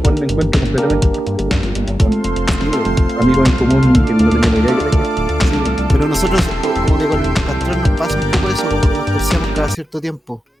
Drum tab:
HH |xxxxxxxxxxxxxxxx|xxxxxxxxxxxxxxxx|xxxxxxxxxxxxxxxx|xxxxxxxxxxxxxxxx|
CP |----------------|----x-------x---|----x-------x---|----x-------x---|
SD |----o-------oo--|----oo------o---|----o-------oo--|----oo------o---|
BD |o---o---o---o---|o---o---o---o---|o---o---o---o---|o---o---o---o---|

HH |xxxxxxxxxxxxxxxx|
CP |----x-------x---|
SD |----o-------oo--|
BD |o---o---o---o---|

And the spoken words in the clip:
fue, un encuentro completamente fortuito. Fue como con Sí, weón. amigos en común que no teníamos idea que teníamos. Sí, weón. pero nosotros co- como que con el Castrol nos pasa un poco eso, como que nos terciamos cada cierto tiempo.